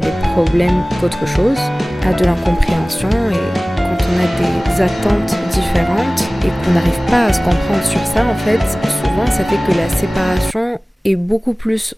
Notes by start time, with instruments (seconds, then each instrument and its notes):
Already playing: clean electric guitar F#3 C#5, analog synth pad F#3 C#4 E4 A4 C#5
0.00 clean electric guitar F#4, upright piano F#5, snare, ride
0.12 fingered electric bass F#2
0.23 clean electric guitar E4, upright piano G#5, kick, ride
0.45 fingered electric bass D2, clean electric guitar D3, analog synth pad B3 D4 D5, kick, ride
0.68 clean electric guitar D4, upright piano A5, kick, ride
0.90 fingered electric bass B1, clean electric guitar A3, snare, ride
1.12 clean electric guitar D4, upright piano A5, ride
1.24 fingered electric bass D3
1.35 clean electric guitar F#4, kick, ride
1.56 fingered electric bass D3, clean electric guitar B4, upright piano F#5, ride
1.79 clean electric guitar F#4, snare, ride
1.90 fingered electric bass D2
2.01 clean electric guitar D4, kick, ride
2.12 upright piano E5
2.23 fingered electric bass E2, clean electric guitar E3, analog synth pad E3 G#4, kick, ride
2.35 snare
2.45 clean electric guitar D4, upright piano G#5, kick, ride
2.65 fingered electric bass E2, clean electric guitar B3, upright piano G#5, snare, ride
2.89 clean electric guitar D4, ride
3.00 fingered electric bass B1
3.11 fingered electric bass F#2, clean electric guitar F#3, analog synth pad A3 C#4 F#4 C#5, kick, ride
3.32 fingered electric bass F#2, clean electric guitar C#5, ride
3.54 clean electric guitar F#4, upright piano F#5, snare, ride
3.67 fingered electric bass F#2
3.76 clean electric guitar E4, upright piano F5, kick, ride
3.99 fingered electric bass F2, clean electric guitar F3 A3 C4 E4, analog synth pad F3 A3 C4 F4 C5, tine electric piano A4, kick, crash, shaker
4.20 clean electric guitar F3 A3 C4 E4, upright piano E5, snare, crash, shaker
4.32 fingered electric bass C2, shaker
4.43 clean electric guitar F3 A3 C4 E4, upright piano G5, snare, crash, shaker
4.64 fingered electric bass C2, clean electric guitar F3 A3 C4 E4, upright piano F5, kick, crash, shaker
4.76 shaker
4.87 clean electric guitar F3 A3 C4 E4, crash, shaker
4.99 fingered electric bass A2, shaker
5.08 clean electric guitar F3 A3 C4 E4, upright piano E5, kick, crash, shaker
5.31 clean electric guitar F3 A3 C4 E4, fingered electric bass F3, upright piano E5, snare, crash, shaker
5.42 shaker
5.53 clean electric guitar F3 A3 C4 E4, upright piano G5, kick, crash, shaker
5.64 fingered electric bass F2
5.75 clean electric guitar F3 A3 C4 E4, analog synth pad C5, upright piano F5, kick, crash, shaker
5.90 upright piano B5
5.97 fingered electric bass F2, clean electric guitar F3 A3 C4 E4, upright piano A5, snare, crash
6.08 shaker
6.18 clean electric guitar F3 A3 C4 E4, snare, crash, shaker
6.30 fingered electric bass C2
6.40 clean electric guitar F3 A3 C4 E4, kick, crash, shaker
6.52 shaker
6.61 fingered electric bass F2, clean electric guitar F3 A3 C4 E4, tine electric piano C5, crash, shaker
6.74 shaker
6.85 clean electric guitar F3 A3 C4 E4, kick, snare, crash, shaker
6.96 fingered electric bass C2
7.06 clean electric guitar F3 A3 C4 E4, upright piano G5, snare, crash, shaker
7.17 shaker
7.28 fingered electric bass E2, clean electric guitar F3 A3 C4 E4, upright piano F#5, kick, crash, shaker
7.49 fingered electric bass D2, analog synth pad C#3 D3 F#4 A4, clean electric guitar D3 A3 C#4 F#4, tine electric piano C#5, kick, crash, shaker
7.72 clean electric guitar D3 A3 C#4 F#4, upright piano E5, snare, crash, shaker
7.84 fingered electric bass A1, shaker
7.94 clean electric guitar D3 A3 C#4 F#4, upright piano G#5, snare, crash, shaker
8.15 fingered electric bass A1, clean electric guitar D3 A3 C#4 F#4, upright piano F#5, kick, crash, shaker
8.27 shaker
8.37 clean electric guitar D3 A3 C#4 F#4, tine electric piano D5, crash, shaker
8.49 fingered electric bass F#2, shaker
8.60 clean electric guitar D3 A3 C#4 F#4, upright piano E5, kick, snare, crash, shaker
8.82 clean electric guitar D3 A3 C#4 F#4, fingered electric bass D3, upright piano E5, snare, crash, shaker
8.93 shaker
9.03 clean electric guitar D3 A3 C#4 F#4, upright piano G#5, kick, crash, shaker
9.15 fingered electric bass D2
9.26 clean electric guitar D3 A3 C#4 F#4, upright piano F#5, kick, crash, shaker
9.48 fingered electric bass D2, clean electric guitar D3 A3 C#4 F#4, upright piano A5, snare, crash, shaker
9.70 clean electric guitar D3 A3 C#4 F#4, snare, crash, shaker
9.81 fingered electric bass A1, shaker
9.92 clean electric guitar D3 A3 C#4 F#4, kick, crash, shaker
10.14 fingered electric bass D2, clean electric guitar D3 A3 C#4 F#4, tine electric piano C#5, crash, shaker
10.26 shaker
10.37 fingered electric bass A1, clean electric guitar D3 A3 C#4 F#4, kick, snare, crash, shaker